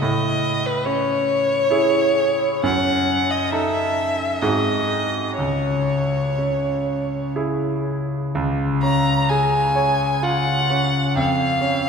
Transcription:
0.02 A2 D#5
0.66 B4
0.85 C#4 C#5
1.70 E4 G#4
2.63 F#2 F#5
3.31 D#5
3.51 D#4 A4 E5
4.41 G#2 C4 F#4 G#4 D#5
5.37 C#2 C#5
6.38 C#4
7.36 E4 G#4
8.35 C#2
8.82 C#4 A#5
9.29 G#4 G#5
9.75 C#5
10.23 F4 F#5
10.70 C#4
11.16 F2 F5
11.61 C#4

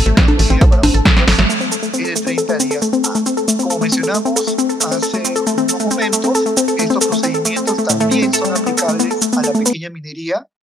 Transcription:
0.06 A1 A3, closed hi-hat
0.17 C4, kick, snare, closed hi-hat
0.28 A4, closed hi-hat, high conga
0.39 A1 A3, open hi-hat
0.50 A1 C4, closed hi-hat
0.61 A4, kick, closed hi-hat
0.72 A3, closed hi-hat
0.83 A1 C4, open hi-hat, high conga
0.94 A1 A4, closed hi-hat
1.05 A3, kick, snare, closed hi-hat
1.16 C4, snare, closed hi-hat
1.27 A1 A4, snare, open hi-hat
1.38 A1 A3, snare, closed hi-hat
1.50 A3, shaker
1.61 C4, shaker
1.72 A4, shaker
1.83 A3, shaker
1.94 C4, shaker
2.05 A4, shaker
2.16 A3, shaker
2.27 C4, shaker
2.38 A4, shaker
2.49 A3, shaker
2.60 C4, shaker
2.71 A4, shaker
2.82 A3, shaker
2.93 C4, shaker
3.04 A4, shaker
3.15 A3, shaker
3.26 C4, shaker
3.37 A4, shaker
3.48 A3, shaker
3.59 C4, shaker
3.70 A4, shaker
3.81 A3, shaker
3.92 C4, shaker
4.03 A4, shaker
4.14 A3, shaker
4.25 C4, shaker
4.36 A4, shaker
4.47 A3, shaker
4.58 C4, shaker
4.69 A4, shaker
4.80 A3, shaker
4.91 C4, shaker
5.03 A4, shaker
5.14 A3, shaker
5.25 C4, shaker
5.36 A4, shaker
5.47 A3, shaker
5.58 C4, shaker
5.69 A4, shaker
5.80 A3, shaker
5.91 C4, shaker
6.02 A4, shaker
6.13 A3, shaker
6.24 C4, shaker
6.35 A4, shaker
6.46 A3, shaker
6.57 C4, shaker
6.68 A4, shaker
6.79 A3, shaker
6.90 C4, shaker
7.01 A4, shaker
7.12 A3, shaker
7.23 C4, shaker
7.34 A4, shaker
7.45 A3, shaker
7.56 C4, shaker
7.67 A4, shaker
7.78 A3, shaker
7.89 A2, shaker
8.00 A3, shaker
8.11 C4, shaker
8.22 C4, shaker
8.33 A4, shaker
8.44 G3, shaker
8.55 A3, shaker
8.66 B3, shaker
8.77 A4, shaker
8.89 A3, shaker
8.99 B3, shaker
9.11 A4, shaker
9.22 A3, shaker
9.33 B3, shaker
9.44 A4, shaker
9.55 A3, shaker
9.66 B3, shaker

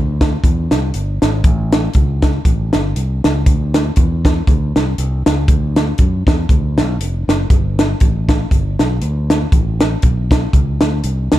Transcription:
Already playing: D2
0.21 kick, snare, closed hi-hat
0.43 E2, kick, closed hi-hat
0.71 C2, snare, closed hi-hat
0.94 G1, closed hi-hat
1.22 G#1, snare, closed hi-hat
1.44 A1, kick, closed hi-hat
1.72 snare, closed hi-hat
1.94 C#2, kick, closed hi-hat
2.22 kick, snare, closed hi-hat
2.45 A1, kick, closed hi-hat
2.73 G1, snare, closed hi-hat
2.96 C2, closed hi-hat
3.24 C#2, snare, closed hi-hat
3.46 D2, kick, closed hi-hat
3.74 snare, closed hi-hat
3.96 E2, kick, closed hi-hat
4.25 kick, snare, closed hi-hat
4.47 D2, kick, closed hi-hat
4.76 C2, snare, closed hi-hat
4.98 C2, closed hi-hat
5.26 C#2, snare, closed hi-hat
5.48 D2, kick, closed hi-hat
5.76 snare, closed hi-hat
5.98 F#2, kick, closed hi-hat
6.27 E2, kick, snare, closed hi-hat
6.49 D2, kick, closed hi-hat
6.77 B1, snare, closed hi-hat
6.99 F1, closed hi-hat
7.28 F#1, snare, closed hi-hat
7.50 G1, kick, closed hi-hat
7.79 snare, closed hi-hat
8.00 A1, kick, closed hi-hat
8.29 kick, snare, closed hi-hat
8.51 G1, kick, closed hi-hat
8.79 B1, snare, closed hi-hat
9.01 D2, closed hi-hat
9.30 snare, closed hi-hat
9.52 A1, kick, closed hi-hat
9.80 snare, closed hi-hat
10.02 B1, kick, closed hi-hat
10.31 kick, snare, closed hi-hat
10.53 C#2, kick, closed hi-hat
10.81 D2, snare, closed hi-hat
11.04 C2, closed hi-hat
11.32 C#2, snare, closed hi-hat

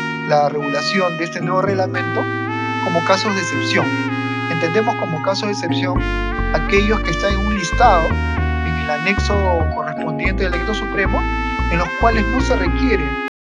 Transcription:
Already playing: D#3 A#3 C#4 F4 F#4 A#4
0.61 D#5
1.40 D#3 A#3 C#4 F4 F#4
1.66 A2 B3 C4 E4 G4
1.95 G4
2.48 A4
3.29 C5
3.54 A2 B3 C4 E4 G4
3.81 A#2 C4 C#4 F4 G#4 A#4
4.09 G#4
5.16 A#5
5.43 G#5
5.68 A#2 C4 C#4 F4 G#4 F5
5.95 G1 A#3 D4 F4 A4
6.32 G4
6.38 F1
6.68 D5
6.76 G1
7.04 D5
7.30 A#1
7.57 C5
7.72 G1
7.82 G1 A#3 D4 F4 A4
8.09 D#2 A#3 C#4 F#4 A#4 F5
8.37 D#2 F#4
9.18 C#2
9.33 D#2
9.45 D#5
9.60 D#2
9.71 F5
9.97 A#3 C#4 F4 G#4 G#5
10.23 A1 B3 C4 E4 G4
10.52 G4
10.67 G1
11.05 A1 A4
11.59 A#1
11.86 C5
12.01 A1
12.11 A1 B3 C4 E4 G4
12.38 A#1 C4 C#4 F4 G#4 A#4
12.66 A#1 G#4

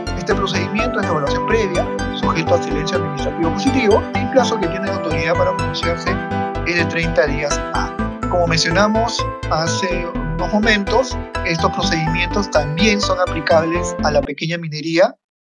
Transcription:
Already playing: D3 F3 A3 F4
0.07 F1 A3 D4 F4 A4 F6
0.31 G1 G3 B3 D4 G4 B4
0.55 G2 B3 D4 G4 A4 B4
0.79 G1 B3 D4 G4 A4 E5
1.03 G2 B3 D4 G4 B4 D5
1.27 G1 B3 D4 G4 B4 G5
1.51 G1 B3 D4 G4 B4
1.75 G1 B3 D4 G4 B4 D6
1.99 F1 B3 D4 G4 B4 G6
2.23 G1 G3 B3 D4 G4 A4 B4
2.47 G2 B3 D4 G4 B4
2.71 G1 B3 D4 G4 B4
2.95 G2 B3 D4 G4 B4
3.19 G1 B3 D4 G4 B4 G5
3.43 G1 B3 D4 G4 B4
3.67 G1 B3 D4 G4 A4 D6
3.91 F1 B3 D4 G4 B4 G6
4.15 G1 E3 G3 B3 E4 G4 B4
4.39 G2 B3 E4 G4 A4
4.63 G1 B3 E4 G4 B4 E5
4.87 G2 B3 E4 G4 B4 D5
5.11 G1 B3 E4 G4 B4 G5
5.35 G1 B3 E4 G4 B4
5.59 G1 B3 E4 G4 B4 E6
5.83 F1 B3 E4 G4 A4 B4 G6
6.07 G1 G3 B3 E4 G4 B4
6.31 G2 B3 E4 G4 B4
6.55 G1 B3 E4 G4 B4
6.79 G2 B3 E4 G4 B4
7.03 G1 B3 E4 G4 B4 G5
7.27 G1 B3 E4 G4 A4
7.51 G1 B3 E4 G4 B4 E6
7.75 G1 B3 E4 G4 B4 G6
7.99 A1 A3 C4 E4 G4 A4 B4
8.23 A1 B3 C4 E4 A4 B4
8.35 A1
8.47 A1 C4 E4 A4 B4
8.71 A1 C4 E4 A4 C5
8.95 A1 C4 E4 A4 B4
9.19 A1 C4 E4 A4 B4 C5
9.43 A1 C4 E4 A4 B4 C5
9.67 A2 C4 E4 A4 B4 E5
9.91 E1 G3 B3 E4 G4 B4
10.15 E1 B3 E4 G4 B4
10.27 E1
10.39 E1 B3 E4 G4 B4
10.63 E1 B3 E4 G4 B4
10.87 E1 B3 E4 G4 B4 G5
11.11 E1 B3 E4 G4 A4 B5
11.35 E1 B3 E4 G4 B4 E6
11.59 E2 B3 E4 G4 B4 G6
11.83 G1 G3 B3 D4 G4 B4
12.07 G1 B3 D4 G4 A4 B4
12.19 G1
12.31 G1 B3 D4 G4 B4
12.55 G1 B3 D4 G4 A4 B4
12.79 G1 B3 D4 G4 B4 G5
13.03 G1 B3 D4 G4 B4 D5 B5
13.27 G1 B3 D4 G4 B4 D6
13.51 G2 B3 D4 G4 C5 D5 G6
13.75 F1 F3 A3 C4 F4 A4
13.99 F1 A3 C4 F4 A4
14.11 F1

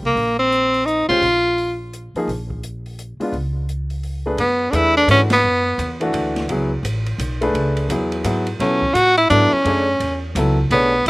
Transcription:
0.03 C2 A#3
0.16 A#1, open hi-hat
0.39 C4
0.52 closed hi-hat
0.74 open hi-hat
0.86 D#4, closed hi-hat
1.08 B1 G#3 C#4 F4 G4 C5, open hi-hat
1.22 A#1, open hi-hat
1.58 open hi-hat
1.93 closed hi-hat
2.14 F3 A#3 D#4 G#4, muted upright bass stroke, open hi-hat
2.28 A#1, open hi-hat
2.50 kick
2.63 closed hi-hat
2.86 open hi-hat
2.99 closed hi-hat
3.19 G#3 B3 D4 F4, muted upright bass stroke, open hi-hat
3.32 C#2, open hi-hat
3.69 closed hi-hat
3.90 open hi-hat
4.03 open hi-hat
4.26 A3 D4 G#4 B4
4.37 F#2 B3, ride
4.71 E2 A3 D4 G#4 B4, hi-hat pedal, ride
4.76 E4
4.97 D4
5.07 G#2 E3 A3 C#4 D4 F#4, hi-hat pedal, ride
5.30 B3, snare, ride
5.43 F#2
5.78 E2, hi-hat pedal, ride
6.00 E3 A3 D4 F#4, ride
6.13 D2, ride
6.36 snare, ride
6.48 C#2 F#3 B3 E4 G#4, ride
6.83 A1, hi-hat pedal, ride
7.06 ride
7.18 B1, hi-hat pedal, ride
7.41 A3 D4 G#4 B4, ride
7.54 C#2, ride
7.77 ride
7.89 E2 F#3 B3 E4 G#4, hi-hat pedal, ride
8.12 ride
8.24 G#2 F#3 B3 E4 G#4, hi-hat pedal, ride
8.47 ride
8.59 B2 F#3 B3 C#4 E4 A4, snare, ride
8.82 kick
8.94 A2 F#4, hi-hat pedal, ride
9.17 E4, ride
9.30 G#2 F#3 B3 D4 E4 A4, hi-hat pedal, ride
9.52 C#4, muted upright bass stroke
9.65 F#2 A3 D4 G#4 C#5, ride
10.00 E2, ride
10.35 C#2 F#3 B3 E4 A4, hi-hat pedal, ride
10.70 B1 A3 B3 D4 G#4 C#5, ride
11.06 A1, hi-hat pedal, ride

